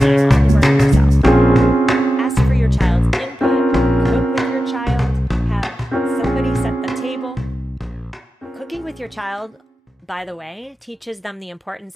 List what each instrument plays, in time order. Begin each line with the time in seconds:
Already playing: grand piano C#4 C#5
0.00 fretless electric bass C#3
0.18 shaker
0.30 fretless electric bass C#2, cajon bass, shaker
0.49 high conga, shaker
0.62 fretless electric bass C#3, cajon slap, shaker
0.79 cajon bass, shaker
0.92 fretless electric bass C#2, cajon slap, low conga, shaker
1.11 shaker
1.23 fretless electric bass A#1, grand piano C4 C#4 F4 G#4, cajon bass
1.56 cajon bass
1.74 cajon slap
1.88 cajon slap
2.37 fretless electric bass C2, cajon bass
2.49 cajon slap
2.81 fretless electric bass A#1, cajon bass
3.13 cajon slap
3.41 grand piano C4 C#4 F4 A#4, cajon slap
3.72 fretless electric bass A#1, grand piano C4 C#4 F4 A#4, cajon bass
3.94 cajon slap
4.05 cajon bass
4.23 cajon slap
4.38 cajon slap
4.87 fretless electric bass C2, cajon bass
4.99 cajon bass
5.30 fretless electric bass A#1, cajon bass
5.63 cajon slap
5.79 cajon bass
5.91 grand piano C4 C#4 F4 A#4, cajon slap
6.22 fretless electric bass A#1, grand piano C4 C#4 F4 G#4, cajon bass
6.55 cajon bass
6.74 cajon slap
6.88 cajon slap
7.37 fretless electric bass C2, cajon bass
7.50 cajon slap
7.80 fretless electric bass A#1, cajon bass
8.13 cajon slap
8.41 grand piano C4 C#4 F4 A#4, cajon slap
8.72 fretless electric bass A#1, grand piano C4 C#4 F4 G#4, cajon bass
8.94 cajon slap
9.06 cajon bass
9.24 cajon slap
9.38 cajon slap
9.87 fretless electric bass C2, cajon bass
10.00 cajon bass
10.17 fretless electric bass A#1
10.31 fretless electric bass A#2, cajon bass
10.62 fretless electric bass A#1, cajon slap
10.80 cajon bass
10.92 fretless electric bass F#1, grand piano C4 C#4 F4 A#4
11.11 fretless electric bass F1